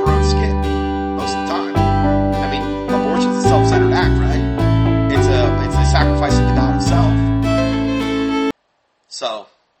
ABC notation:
X:1
M:3/4
L:1/16
Q:1/4=106
K:Glyd
V:1 name="Fiddle"
z12 | z12 | z12 | z12 |
z4 e =c A c A2 A2 |]
V:2 name="Upright piano"
G6 z6 | E2 D6 B,2 B,2 | G2 F6 E2 E2 | F2 E4 D2 B,2 C2- |
C8- C2 z2 |]
V:3 name="Steel-string acoustic guitar"
[G,DGB]4 [G,DGB]4 [G,DGB]2 [DGB]2 | [G,DGB]4 [G,DGB]2 [DGB]2 [G,DGB]4 | [A,,E,A,CEA]4 [A,CEA]2 [A,CEA]2 [A,CEA]4 | [G,DGB]4 [G,DGB]2 [DGB]2 [G,DGB]4 |
[A,,E,A,CEA]4 [A,CEA]4 [A,CEA]4 |]
V:4 name="Fingered electric bass" clef=bass
D,,12 | G,,,12 | A,,,4 B,,,4 A,,,4 | G,,,4 C,,4 B,,,4 |
A,,,12 |]